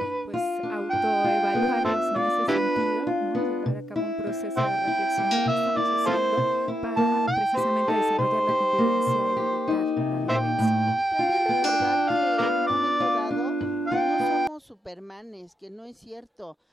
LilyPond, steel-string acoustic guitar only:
\new Staff \with { instrumentName = "Steel-string acoustic guitar" } { \time 12/8 \key g \mixolydian \tempo 4. = 66 << { r8 f'8 d'4 f'8 b4 f'8 d'4 f'8 b8 | r8 e'8 c'4 e'8 g16 bes8. e'8 c'4 e'8 bes8 | r8 g'8 ees'4 g'8 bes4 g'8 ees'2 | r8 f'8 b16 d'8. f'8 b4 f'8 d'4 f'8 b8 | } \\ { g,4 r8 g,4 r8 g,4 r8 g,4 r8 | c4 r8 c4 r8 c4 r8 c4 r8 | c4 r8 c4 r8 c4 r8 c8 bes,8 a,8 | g,4 r8 g,4 r8 g,4 r8 g,4 r8 | } >> }